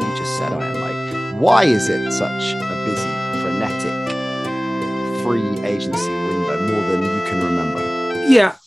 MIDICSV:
0, 0, Header, 1, 3, 480
1, 0, Start_track
1, 0, Key_signature, 0, "major"
1, 0, Tempo, 740741
1, 1918, Time_signature, 4, 2, 24, 8
1, 5425, End_track
2, 0, Start_track
2, 0, Title_t, "Harmonica"
2, 0, Program_c, 0, 22
2, 0, Note_on_c, 0, 72, 92
2, 344, Note_off_c, 0, 72, 0
2, 390, Note_on_c, 0, 76, 85
2, 480, Note_off_c, 0, 76, 0
2, 486, Note_on_c, 0, 76, 91
2, 705, Note_off_c, 0, 76, 0
2, 737, Note_on_c, 0, 76, 87
2, 841, Note_off_c, 0, 76, 0
2, 980, Note_on_c, 0, 79, 104
2, 1344, Note_on_c, 0, 77, 108
2, 1354, Note_off_c, 0, 79, 0
2, 1685, Note_off_c, 0, 77, 0
2, 1698, Note_on_c, 0, 76, 106
2, 2650, Note_on_c, 0, 74, 89
2, 2659, Note_off_c, 0, 76, 0
2, 2900, Note_on_c, 0, 72, 81
2, 2910, Note_off_c, 0, 74, 0
2, 3609, Note_off_c, 0, 72, 0
2, 3843, Note_on_c, 0, 72, 99
2, 4206, Note_on_c, 0, 76, 106
2, 4216, Note_off_c, 0, 72, 0
2, 4541, Note_off_c, 0, 76, 0
2, 4545, Note_on_c, 0, 76, 108
2, 5005, Note_off_c, 0, 76, 0
2, 5025, Note_on_c, 0, 76, 95
2, 5259, Note_on_c, 0, 79, 106
2, 5269, Note_off_c, 0, 76, 0
2, 5425, Note_off_c, 0, 79, 0
2, 5425, End_track
3, 0, Start_track
3, 0, Title_t, "Twelve-string acoustic guitar"
3, 0, Program_c, 1, 25
3, 6, Note_on_c, 1, 48, 78
3, 10, Note_on_c, 1, 72, 60
3, 240, Note_on_c, 1, 60, 55
3, 478, Note_off_c, 1, 72, 0
3, 481, Note_on_c, 1, 72, 62
3, 720, Note_on_c, 1, 64, 59
3, 958, Note_on_c, 1, 55, 66
3, 1203, Note_off_c, 1, 72, 0
3, 1206, Note_on_c, 1, 72, 67
3, 1440, Note_off_c, 1, 64, 0
3, 1683, Note_off_c, 1, 72, 0
3, 1686, Note_on_c, 1, 72, 67
3, 1913, Note_off_c, 1, 48, 0
3, 1921, Note_on_c, 1, 48, 78
3, 1924, Note_off_c, 1, 72, 0
3, 1927, Note_on_c, 1, 72, 66
3, 2157, Note_off_c, 1, 60, 0
3, 2160, Note_on_c, 1, 60, 61
3, 2395, Note_off_c, 1, 72, 0
3, 2398, Note_on_c, 1, 72, 63
3, 2637, Note_on_c, 1, 64, 60
3, 2872, Note_off_c, 1, 55, 0
3, 2880, Note_on_c, 1, 55, 74
3, 3118, Note_off_c, 1, 72, 0
3, 3121, Note_on_c, 1, 72, 61
3, 3352, Note_off_c, 1, 64, 0
3, 3359, Note_on_c, 1, 64, 59
3, 3602, Note_off_c, 1, 72, 0
3, 3605, Note_on_c, 1, 72, 67
3, 3839, Note_off_c, 1, 55, 0
3, 3840, Note_off_c, 1, 48, 0
3, 3844, Note_on_c, 1, 53, 85
3, 3847, Note_off_c, 1, 72, 0
3, 3850, Note_on_c, 1, 69, 55
3, 3891, Note_off_c, 1, 64, 0
3, 4088, Note_off_c, 1, 60, 0
3, 4090, Note_on_c, 1, 60, 59
3, 4319, Note_off_c, 1, 69, 0
3, 4326, Note_on_c, 1, 69, 69
3, 4568, Note_on_c, 1, 65, 64
3, 4799, Note_off_c, 1, 60, 0
3, 4801, Note_on_c, 1, 60, 71
3, 5034, Note_off_c, 1, 69, 0
3, 5042, Note_on_c, 1, 69, 68
3, 5278, Note_off_c, 1, 65, 0
3, 5281, Note_on_c, 1, 65, 60
3, 5425, Note_off_c, 1, 53, 0
3, 5425, Note_off_c, 1, 60, 0
3, 5425, Note_off_c, 1, 65, 0
3, 5425, Note_off_c, 1, 69, 0
3, 5425, End_track
0, 0, End_of_file